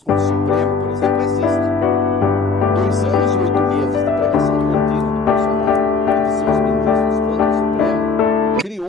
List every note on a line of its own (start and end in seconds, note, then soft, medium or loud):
0.09 2.18 G1 soft
0.09 2.18 G2 soft
0.09 0.45 B3 medium
0.09 0.45 D4 medium
0.09 0.45 G4 medium
0.49 0.97 B3 medium
0.49 0.97 D4 medium
0.49 0.97 G4 medium
1.02 1.38 B3 medium
1.02 1.38 D4 medium
1.02 1.38 G4 medium
1.42 1.78 B3 medium
1.42 1.78 D4 medium
1.42 1.78 E4 medium
1.81 2.17 B3 medium
1.81 2.18 D4 medium
1.81 2.18 F#4 medium
2.21 4.31 G1 soft
2.21 4.31 G2 medium
2.21 2.57 B3 medium
2.21 2.57 D4 medium
2.21 2.58 G4 medium
2.61 2.68 A3 soft
2.61 3.09 D4 medium
2.61 3.09 G4 medium
2.67 3.12 B3 medium
3.13 3.50 B3 medium
3.13 3.50 D4 medium
3.13 3.50 G4 medium
3.54 3.90 B3 medium
3.54 3.90 D4 medium
3.54 3.91 G4 medium
3.80 3.94 B4 soft
3.94 4.07 D5 soft
4.07 4.20 E5 medium
4.21 4.46 D5 soft
4.33 6.43 D2 medium
4.33 6.43 D3 medium
4.33 4.70 A3 medium
4.33 4.70 D4 medium
4.33 4.70 G4 medium
4.73 5.22 A3 medium
4.73 5.22 D4 medium
4.73 5.22 G4 medium
5.27 5.63 A3 medium
5.27 5.63 D4 medium
5.27 5.63 G4 medium
5.67 6.03 A3 medium
5.67 6.03 D4 medium
5.67 6.03 G4 medium
6.07 6.43 A3 medium
6.07 6.43 D4 medium
6.07 6.43 G4 medium
6.47 8.56 D2 soft
6.47 8.56 D3 medium
6.47 6.83 A3 medium
6.47 6.83 D4 medium
6.47 6.83 G4 medium
6.86 7.35 A3 medium
6.86 7.35 D4 medium
6.86 7.35 G4 medium
7.39 7.76 A3 medium
7.39 7.76 D4 medium
7.39 7.76 G4 medium
7.79 8.15 A3 medium
7.79 8.16 D4 medium
7.79 8.16 E4 medium
8.19 8.55 A3 medium
8.19 8.55 D4 medium
8.19 8.56 A4 medium
8.59 8.63 G2 soft
8.59 8.63 G3 medium
8.59 8.63 B3 medium
8.59 8.63 B4 medium